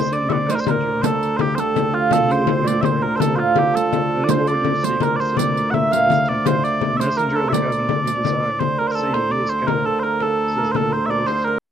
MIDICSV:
0, 0, Header, 1, 6, 480
1, 0, Start_track
1, 0, Key_signature, -1, "minor"
1, 0, Tempo, 360144
1, 1375, Time_signature, 6, 3, 24, 8
1, 15439, End_track
2, 0, Start_track
2, 0, Title_t, "Bagpipes"
2, 0, Program_c, 0, 109
2, 0, Note_on_c, 0, 72, 85
2, 177, Note_off_c, 0, 72, 0
2, 177, Note_on_c, 0, 74, 80
2, 386, Note_off_c, 0, 74, 0
2, 386, Note_on_c, 0, 76, 80
2, 432, Note_off_c, 0, 76, 0
2, 432, Note_on_c, 0, 74, 80
2, 679, Note_off_c, 0, 74, 0
2, 679, Note_on_c, 0, 72, 90
2, 735, Note_off_c, 0, 72, 0
2, 735, Note_on_c, 0, 70, 73
2, 799, Note_off_c, 0, 70, 0
2, 799, Note_on_c, 0, 72, 85
2, 940, Note_off_c, 0, 72, 0
2, 940, Note_on_c, 0, 70, 77
2, 1356, Note_off_c, 0, 70, 0
2, 1356, Note_on_c, 0, 72, 85
2, 1405, Note_off_c, 0, 72, 0
2, 1405, Note_on_c, 0, 69, 85
2, 1821, Note_off_c, 0, 69, 0
2, 1821, Note_on_c, 0, 72, 85
2, 1880, Note_off_c, 0, 72, 0
2, 1881, Note_on_c, 0, 67, 85
2, 2068, Note_off_c, 0, 67, 0
2, 2068, Note_on_c, 0, 72, 80
2, 2126, Note_off_c, 0, 72, 0
2, 2126, Note_on_c, 0, 69, 80
2, 2589, Note_off_c, 0, 69, 0
2, 2589, Note_on_c, 0, 65, 82
2, 2837, Note_off_c, 0, 65, 0
2, 2837, Note_on_c, 0, 69, 95
2, 3085, Note_off_c, 0, 69, 0
2, 3085, Note_on_c, 0, 72, 82
2, 3565, Note_off_c, 0, 72, 0
2, 3565, Note_on_c, 0, 74, 94
2, 3746, Note_off_c, 0, 74, 0
2, 3746, Note_on_c, 0, 76, 80
2, 3795, Note_off_c, 0, 76, 0
2, 3795, Note_on_c, 0, 72, 80
2, 4029, Note_off_c, 0, 72, 0
2, 4029, Note_on_c, 0, 70, 89
2, 4208, Note_off_c, 0, 70, 0
2, 4208, Note_on_c, 0, 72, 93
2, 4267, Note_off_c, 0, 72, 0
2, 4267, Note_on_c, 0, 69, 93
2, 4470, Note_off_c, 0, 69, 0
2, 4470, Note_on_c, 0, 72, 74
2, 4517, Note_off_c, 0, 72, 0
2, 4517, Note_on_c, 0, 65, 74
2, 4775, Note_off_c, 0, 65, 0
2, 4775, Note_on_c, 0, 67, 77
2, 5009, Note_off_c, 0, 67, 0
2, 5009, Note_on_c, 0, 69, 90
2, 5652, Note_off_c, 0, 69, 0
2, 5652, Note_on_c, 0, 74, 70
2, 5736, Note_off_c, 0, 74, 0
2, 5736, Note_on_c, 0, 72, 88
2, 5972, Note_off_c, 0, 72, 0
2, 5972, Note_on_c, 0, 74, 102
2, 6461, Note_off_c, 0, 74, 0
2, 6461, Note_on_c, 0, 72, 94
2, 6711, Note_off_c, 0, 72, 0
2, 6711, Note_on_c, 0, 70, 76
2, 6881, Note_off_c, 0, 70, 0
2, 6881, Note_on_c, 0, 74, 90
2, 6937, Note_off_c, 0, 74, 0
2, 6937, Note_on_c, 0, 72, 90
2, 7164, Note_off_c, 0, 72, 0
2, 7164, Note_on_c, 0, 74, 94
2, 7603, Note_on_c, 0, 78, 85
2, 7604, Note_off_c, 0, 74, 0
2, 7651, Note_off_c, 0, 78, 0
2, 7651, Note_on_c, 0, 76, 85
2, 7895, Note_off_c, 0, 76, 0
2, 7895, Note_on_c, 0, 77, 111
2, 8378, Note_off_c, 0, 77, 0
2, 8378, Note_on_c, 0, 74, 92
2, 8627, Note_off_c, 0, 74, 0
2, 8627, Note_on_c, 0, 72, 100
2, 8853, Note_off_c, 0, 72, 0
2, 8853, Note_on_c, 0, 74, 89
2, 9285, Note_off_c, 0, 74, 0
2, 9285, Note_on_c, 0, 76, 93
2, 9329, Note_off_c, 0, 76, 0
2, 9329, Note_on_c, 0, 72, 93
2, 9557, Note_off_c, 0, 72, 0
2, 9557, Note_on_c, 0, 70, 82
2, 9803, Note_off_c, 0, 70, 0
2, 9803, Note_on_c, 0, 69, 89
2, 9978, Note_off_c, 0, 69, 0
2, 9978, Note_on_c, 0, 76, 88
2, 10034, Note_off_c, 0, 76, 0
2, 10034, Note_on_c, 0, 74, 88
2, 11459, Note_off_c, 0, 74, 0
2, 11459, Note_on_c, 0, 72, 93
2, 11710, Note_off_c, 0, 72, 0
2, 11710, Note_on_c, 0, 70, 88
2, 11824, Note_off_c, 0, 70, 0
2, 11824, Note_on_c, 0, 72, 63
2, 11878, Note_off_c, 0, 72, 0
2, 11878, Note_on_c, 0, 70, 63
2, 11927, Note_off_c, 0, 70, 0
2, 11927, Note_on_c, 0, 69, 85
2, 12176, Note_off_c, 0, 69, 0
2, 12176, Note_on_c, 0, 72, 99
2, 12420, Note_off_c, 0, 72, 0
2, 12420, Note_on_c, 0, 74, 87
2, 12659, Note_off_c, 0, 74, 0
2, 12659, Note_on_c, 0, 72, 90
2, 12888, Note_off_c, 0, 72, 0
2, 12888, Note_on_c, 0, 70, 88
2, 13133, Note_off_c, 0, 70, 0
2, 13133, Note_on_c, 0, 69, 83
2, 13320, Note_off_c, 0, 69, 0
2, 13320, Note_on_c, 0, 72, 83
2, 13368, Note_off_c, 0, 72, 0
2, 13368, Note_on_c, 0, 70, 83
2, 13625, Note_off_c, 0, 70, 0
2, 13625, Note_on_c, 0, 69, 85
2, 14281, Note_off_c, 0, 69, 0
2, 14281, Note_on_c, 0, 72, 82
2, 14338, Note_off_c, 0, 72, 0
2, 14338, Note_on_c, 0, 69, 82
2, 14561, Note_off_c, 0, 69, 0
2, 14561, Note_on_c, 0, 72, 82
2, 14742, Note_off_c, 0, 72, 0
2, 14742, Note_on_c, 0, 76, 91
2, 14795, Note_off_c, 0, 76, 0
2, 14795, Note_on_c, 0, 74, 91
2, 15020, Note_off_c, 0, 74, 0
2, 15020, Note_on_c, 0, 72, 92
2, 15252, Note_off_c, 0, 72, 0
2, 15252, Note_on_c, 0, 70, 84
2, 15439, Note_off_c, 0, 70, 0
2, 15439, End_track
3, 0, Start_track
3, 0, Title_t, "Hammered dulcimer"
3, 0, Program_c, 1, 15
3, 0, Note_on_c, 1, 69, 62
3, 0, Note_on_c, 1, 72, 77
3, 0, Note_on_c, 1, 74, 74
3, 420, Note_off_c, 1, 74, 0
3, 425, Note_on_c, 1, 74, 67
3, 644, Note_off_c, 1, 72, 0
3, 649, Note_on_c, 1, 72, 72
3, 750, Note_off_c, 1, 72, 0
3, 755, Note_on_c, 1, 72, 73
3, 902, Note_on_c, 1, 70, 70
3, 982, Note_off_c, 1, 69, 0
3, 1387, Note_on_c, 1, 69, 77
3, 1467, Note_off_c, 1, 70, 0
3, 1848, Note_on_c, 1, 67, 66
3, 2100, Note_off_c, 1, 69, 0
3, 2106, Note_on_c, 1, 69, 75
3, 2576, Note_on_c, 1, 65, 66
3, 2821, Note_off_c, 1, 69, 0
3, 2826, Note_on_c, 1, 69, 81
3, 3065, Note_off_c, 1, 72, 0
3, 3071, Note_on_c, 1, 72, 74
3, 3312, Note_off_c, 1, 72, 0
3, 3317, Note_on_c, 1, 72, 75
3, 3517, Note_off_c, 1, 74, 0
3, 3523, Note_on_c, 1, 74, 78
3, 3776, Note_off_c, 1, 72, 0
3, 3781, Note_on_c, 1, 72, 74
3, 4021, Note_on_c, 1, 70, 67
3, 4101, Note_off_c, 1, 69, 0
3, 4228, Note_on_c, 1, 69, 81
3, 4308, Note_off_c, 1, 70, 0
3, 4470, Note_off_c, 1, 65, 0
3, 4476, Note_on_c, 1, 65, 69
3, 4975, Note_off_c, 1, 69, 0
3, 4980, Note_on_c, 1, 69, 68
3, 5718, Note_off_c, 1, 72, 0
3, 5723, Note_on_c, 1, 72, 86
3, 5956, Note_off_c, 1, 74, 0
3, 5961, Note_on_c, 1, 74, 78
3, 6031, Note_off_c, 1, 67, 0
3, 6195, Note_off_c, 1, 74, 0
3, 6201, Note_on_c, 1, 74, 71
3, 6435, Note_off_c, 1, 72, 0
3, 6441, Note_on_c, 1, 72, 76
3, 6686, Note_on_c, 1, 70, 78
3, 6766, Note_off_c, 1, 69, 0
3, 6923, Note_off_c, 1, 72, 0
3, 6929, Note_on_c, 1, 72, 75
3, 7164, Note_off_c, 1, 74, 0
3, 7169, Note_on_c, 1, 74, 78
3, 7649, Note_on_c, 1, 76, 88
3, 7729, Note_off_c, 1, 65, 0
3, 7880, Note_on_c, 1, 77, 77
3, 7960, Note_off_c, 1, 76, 0
3, 8361, Note_off_c, 1, 74, 0
3, 8366, Note_on_c, 1, 74, 76
3, 8597, Note_off_c, 1, 72, 0
3, 8602, Note_on_c, 1, 72, 90
3, 8859, Note_off_c, 1, 74, 0
3, 8864, Note_on_c, 1, 74, 78
3, 9079, Note_off_c, 1, 74, 0
3, 9085, Note_on_c, 1, 74, 75
3, 9323, Note_off_c, 1, 72, 0
3, 9328, Note_on_c, 1, 72, 77
3, 9552, Note_off_c, 1, 70, 0
3, 9558, Note_on_c, 1, 70, 81
3, 9813, Note_on_c, 1, 69, 69
3, 9893, Note_off_c, 1, 70, 0
3, 10050, Note_off_c, 1, 74, 0
3, 10055, Note_on_c, 1, 74, 78
3, 10837, Note_off_c, 1, 77, 0
3, 11491, Note_off_c, 1, 72, 0
3, 11496, Note_on_c, 1, 72, 80
3, 11738, Note_on_c, 1, 70, 63
3, 11818, Note_off_c, 1, 69, 0
3, 11986, Note_on_c, 1, 69, 71
3, 12066, Note_off_c, 1, 70, 0
3, 12210, Note_off_c, 1, 72, 0
3, 12215, Note_on_c, 1, 72, 72
3, 12689, Note_off_c, 1, 72, 0
3, 12694, Note_on_c, 1, 72, 69
3, 12913, Note_on_c, 1, 70, 76
3, 12993, Note_off_c, 1, 69, 0
3, 13148, Note_on_c, 1, 69, 76
3, 13228, Note_off_c, 1, 70, 0
3, 13337, Note_off_c, 1, 74, 0
3, 13380, Note_on_c, 1, 70, 72
3, 13460, Note_off_c, 1, 69, 0
3, 13622, Note_on_c, 1, 69, 75
3, 13702, Note_off_c, 1, 70, 0
3, 14094, Note_on_c, 1, 70, 74
3, 14174, Note_off_c, 1, 69, 0
3, 14343, Note_on_c, 1, 69, 76
3, 14423, Note_off_c, 1, 70, 0
3, 14575, Note_off_c, 1, 72, 0
3, 14580, Note_on_c, 1, 72, 78
3, 14802, Note_on_c, 1, 74, 86
3, 15022, Note_off_c, 1, 72, 0
3, 15027, Note_on_c, 1, 72, 83
3, 15293, Note_on_c, 1, 70, 79
3, 15373, Note_off_c, 1, 69, 0
3, 15439, Note_off_c, 1, 70, 0
3, 15439, Note_off_c, 1, 72, 0
3, 15439, Note_off_c, 1, 74, 0
3, 15439, End_track
4, 0, Start_track
4, 0, Title_t, "Viola da gamba"
4, 0, Program_c, 2, 42
4, 0, Note_on_c, 2, 38, 71
4, 5712, Note_off_c, 2, 38, 0
4, 5720, Note_on_c, 2, 38, 66
4, 11451, Note_off_c, 2, 38, 0
4, 11459, Note_on_c, 2, 38, 65
4, 15439, Note_off_c, 2, 38, 0
4, 15439, End_track
5, 0, Start_track
5, 0, Title_t, "Frame drum"
5, 396, Note_on_c, 9, 64, 72
5, 529, Note_off_c, 9, 64, 0
5, 651, Note_on_c, 9, 64, 27
5, 784, Note_off_c, 9, 64, 0
5, 888, Note_on_c, 9, 64, 78
5, 1021, Note_off_c, 9, 64, 0
5, 1376, Note_on_c, 9, 64, 74
5, 1509, Note_off_c, 9, 64, 0
5, 1854, Note_on_c, 9, 64, 79
5, 1988, Note_off_c, 9, 64, 0
5, 2100, Note_on_c, 9, 64, 25
5, 2233, Note_off_c, 9, 64, 0
5, 2347, Note_on_c, 9, 64, 77
5, 2480, Note_off_c, 9, 64, 0
5, 2810, Note_on_c, 9, 64, 77
5, 2943, Note_off_c, 9, 64, 0
5, 3293, Note_on_c, 9, 64, 85
5, 3426, Note_off_c, 9, 64, 0
5, 3768, Note_on_c, 9, 64, 88
5, 3902, Note_off_c, 9, 64, 0
5, 4266, Note_on_c, 9, 64, 77
5, 4399, Note_off_c, 9, 64, 0
5, 4512, Note_on_c, 9, 64, 29
5, 4646, Note_off_c, 9, 64, 0
5, 4739, Note_on_c, 9, 64, 83
5, 4873, Note_off_c, 9, 64, 0
5, 4993, Note_on_c, 9, 64, 23
5, 5126, Note_off_c, 9, 64, 0
5, 5233, Note_on_c, 9, 64, 76
5, 5366, Note_off_c, 9, 64, 0
5, 5475, Note_on_c, 9, 64, 21
5, 5609, Note_off_c, 9, 64, 0
5, 5719, Note_on_c, 9, 64, 69
5, 5852, Note_off_c, 9, 64, 0
5, 6191, Note_on_c, 9, 64, 68
5, 6324, Note_off_c, 9, 64, 0
5, 6670, Note_on_c, 9, 64, 77
5, 6803, Note_off_c, 9, 64, 0
5, 7153, Note_on_c, 9, 64, 68
5, 7287, Note_off_c, 9, 64, 0
5, 7648, Note_on_c, 9, 64, 70
5, 7781, Note_off_c, 9, 64, 0
5, 8129, Note_on_c, 9, 64, 85
5, 8262, Note_off_c, 9, 64, 0
5, 8607, Note_on_c, 9, 64, 90
5, 8741, Note_off_c, 9, 64, 0
5, 9081, Note_on_c, 9, 64, 70
5, 9214, Note_off_c, 9, 64, 0
5, 10029, Note_on_c, 9, 64, 74
5, 10162, Note_off_c, 9, 64, 0
5, 10272, Note_on_c, 9, 64, 27
5, 10405, Note_off_c, 9, 64, 0
5, 10514, Note_on_c, 9, 64, 73
5, 10647, Note_off_c, 9, 64, 0
5, 10991, Note_on_c, 9, 64, 73
5, 11125, Note_off_c, 9, 64, 0
5, 11235, Note_on_c, 9, 64, 24
5, 11369, Note_off_c, 9, 64, 0
5, 11469, Note_on_c, 9, 64, 70
5, 11602, Note_off_c, 9, 64, 0
5, 11716, Note_on_c, 9, 64, 26
5, 11849, Note_off_c, 9, 64, 0
5, 12185, Note_on_c, 9, 64, 55
5, 12318, Note_off_c, 9, 64, 0
5, 12898, Note_on_c, 9, 64, 71
5, 13031, Note_off_c, 9, 64, 0
5, 13130, Note_on_c, 9, 64, 24
5, 13264, Note_off_c, 9, 64, 0
5, 13601, Note_on_c, 9, 64, 55
5, 13734, Note_off_c, 9, 64, 0
5, 14323, Note_on_c, 9, 64, 66
5, 14457, Note_off_c, 9, 64, 0
5, 14559, Note_on_c, 9, 64, 24
5, 14692, Note_off_c, 9, 64, 0
5, 15035, Note_on_c, 9, 64, 55
5, 15169, Note_off_c, 9, 64, 0
5, 15439, End_track
6, 0, Start_track
6, 0, Title_t, "Riq"
6, 167, Note_on_c, 9, 54, 18
6, 301, Note_off_c, 9, 54, 0
6, 660, Note_on_c, 9, 54, 51
6, 793, Note_off_c, 9, 54, 0
6, 906, Note_on_c, 9, 54, 19
6, 1039, Note_off_c, 9, 54, 0
6, 1385, Note_on_c, 9, 54, 68
6, 1519, Note_off_c, 9, 54, 0
6, 1637, Note_on_c, 9, 54, 21
6, 1770, Note_off_c, 9, 54, 0
6, 2105, Note_on_c, 9, 54, 49
6, 2239, Note_off_c, 9, 54, 0
6, 2352, Note_on_c, 9, 54, 19
6, 2485, Note_off_c, 9, 54, 0
6, 2834, Note_on_c, 9, 54, 56
6, 2967, Note_off_c, 9, 54, 0
6, 3079, Note_on_c, 9, 54, 18
6, 3212, Note_off_c, 9, 54, 0
6, 3565, Note_on_c, 9, 54, 57
6, 3699, Note_off_c, 9, 54, 0
6, 3805, Note_on_c, 9, 54, 20
6, 3938, Note_off_c, 9, 54, 0
6, 4288, Note_on_c, 9, 54, 62
6, 4421, Note_off_c, 9, 54, 0
6, 5020, Note_on_c, 9, 54, 58
6, 5154, Note_off_c, 9, 54, 0
6, 5243, Note_on_c, 9, 54, 22
6, 5377, Note_off_c, 9, 54, 0
6, 5713, Note_on_c, 9, 54, 66
6, 5846, Note_off_c, 9, 54, 0
6, 5961, Note_on_c, 9, 54, 19
6, 6094, Note_off_c, 9, 54, 0
6, 6453, Note_on_c, 9, 54, 57
6, 6586, Note_off_c, 9, 54, 0
6, 6700, Note_on_c, 9, 54, 21
6, 6834, Note_off_c, 9, 54, 0
6, 7186, Note_on_c, 9, 54, 66
6, 7319, Note_off_c, 9, 54, 0
6, 7428, Note_on_c, 9, 54, 23
6, 7561, Note_off_c, 9, 54, 0
6, 7906, Note_on_c, 9, 54, 59
6, 8039, Note_off_c, 9, 54, 0
6, 8150, Note_on_c, 9, 54, 21
6, 8283, Note_off_c, 9, 54, 0
6, 8617, Note_on_c, 9, 54, 58
6, 8750, Note_off_c, 9, 54, 0
6, 8859, Note_on_c, 9, 54, 20
6, 8992, Note_off_c, 9, 54, 0
6, 9345, Note_on_c, 9, 54, 53
6, 9478, Note_off_c, 9, 54, 0
6, 9583, Note_on_c, 9, 54, 19
6, 9717, Note_off_c, 9, 54, 0
6, 10052, Note_on_c, 9, 54, 62
6, 10185, Note_off_c, 9, 54, 0
6, 10291, Note_on_c, 9, 54, 20
6, 10424, Note_off_c, 9, 54, 0
6, 10760, Note_on_c, 9, 54, 52
6, 10893, Note_off_c, 9, 54, 0
6, 11015, Note_on_c, 9, 54, 17
6, 11149, Note_off_c, 9, 54, 0
6, 15439, End_track
0, 0, End_of_file